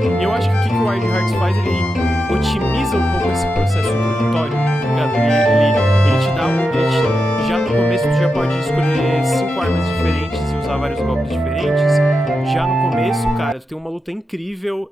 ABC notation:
X:1
M:3/4
L:1/16
Q:1/4=94
K:F
V:1 name="Violin"
f3 g a b c'2 a b c'2 | g3 a b a g2 f3 e | d3 e f g a2 f g a2 | e3 f g f e2 d3 c |
B3 c d e f g f3 e | e4 f6 z2 | [K:Dm] G4 F4 A4 |]
V:2 name="Flute"
A4 F8 | G8 A2 z2 | F4 A4 d4 | c4 B4 A4 |
d4 B8 | A4 A3 B c d e2 | [K:Dm] d3 e f g a2 f g a f |]
V:3 name="Harpsichord"
[A,CA]12 | [Cc]8 [A,Fc]4 | [A,Fc]12 | [B,Gc]8 [A,Fc]4 |
[DFB]8 [CEB]4 | [CFA]12 | [K:Dm] [DFA]12 |]
V:4 name="Harpsichord" clef=bass
F,,2 G,,2 B,,2 A,,2 G,,2 F,,2 | E,,2 D,,2 C,,2 E,,2 F,,2 G,,2 | A,,2 B,,2 D,2 C,2 B,,2 A,,2 | G,,2 C,2 E,2 C,2 A,,2 A,2 |
B,,2 D,2 C,2 D,2 C,2 C2 | F,,2 E,,2 D,,2 C,,2 D,,2 E,,2 | [K:Dm] D,4 C,4 B,,4 |]
V:5 name="Cello" clef=bass
F,,2 G,,2 B,,2 A,,2 G,,2 F,,2 | E,,2 D,,2 C,,2 E,,2 F,,2 G,,2 | A,,2 B,,2 D,2 C,2 B,,2 A,,2 | G,,2 C,2 E,2 C,2 A,,2 A,2 |
B,,2 D,2 C,2 D,2 C,2 C2 | F,,2 E,,2 D,,2 C,,2 D,,2 E,,2 | [K:Dm] D,4 C,4 B,,4 |]